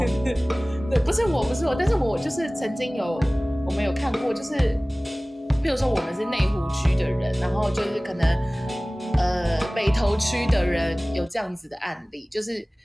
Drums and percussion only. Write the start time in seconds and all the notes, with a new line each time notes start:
0.06 closed hi-hat
0.35 closed hi-hat
0.50 cross-stick, closed hi-hat
0.95 kick, closed hi-hat
1.26 closed hi-hat
1.41 closed hi-hat
1.87 kick, closed hi-hat
2.17 closed hi-hat
3.22 kick, closed hi-hat
3.69 closed hi-hat
3.99 closed hi-hat
4.14 cross-stick, closed hi-hat
4.59 kick, closed hi-hat
4.89 closed hi-hat
5.05 closed hi-hat
5.50 kick, closed hi-hat
5.80 closed hi-hat
5.95 cross-stick, closed hi-hat
6.40 kick, closed hi-hat
6.69 closed hi-hat
6.85 kick, closed hi-hat
7.33 closed hi-hat
7.62 closed hi-hat
7.77 cross-stick, closed hi-hat
8.22 kick, closed hi-hat
8.53 closed hi-hat
8.68 closed hi-hat
8.99 closed hi-hat
9.14 kick, closed hi-hat
9.45 closed hi-hat
9.59 cross-stick, closed hi-hat
9.87 kick
10.06 closed hi-hat
10.34 closed hi-hat
10.49 kick, closed hi-hat
10.79 closed hi-hat
10.97 closed hi-hat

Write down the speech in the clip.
很多，对，不是我，不是我，但是我就是曾经有我们有看过，就是譬如说我们是内湖区的人，然后就是可能呃北投区的人有这样子的案例，就是